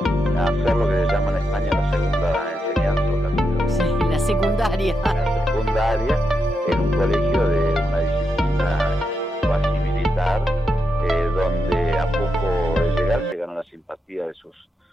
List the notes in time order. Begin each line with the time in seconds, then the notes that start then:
Already playing: F4
0.01 F3 G3
0.05 G1 A#3 D4 A#4 D5 G5 D6
0.11 F4
0.26 C5
0.47 D5
0.68 G1 A#4
1.09 F5
1.72 G1 A#4 F5
1.93 C5
2.13 D5 E5
2.34 A#4
2.76 G1 C5 D5
2.97 D5
3.33 F3 A3
3.38 D1 C4 D4 A4 C5 D5 A5 D6
3.43 F4
3.60 A#4
3.80 C5
4.01 D1 A4
4.43 E5
5.05 D1 A4 F5
5.26 A#4
5.47 C5 E5
5.67 A4
6.09 D1 C5 D5
6.30 D5
6.51 C5
6.67 F3 G3
6.72 G1 A#3 D4 F4 A#4 G5
6.78 F4
6.93 C5
7.13 D5
7.34 G1 A#4
7.76 F5
8.38 G1 A#4 F5
8.59 C5
8.80 D5 E5
9.01 A#4
9.43 G1 C5 D5
9.64 D5
10.05 D1 F3 D4 A4 C5
10.26 A#4
10.47 C5
10.68 D1 A4
11.10 E5
11.72 D1 A4 F5
11.93 A#4
12.14 C5 E5
12.34 A4
12.76 D1 C5 D5
12.97 D5
13.18 C5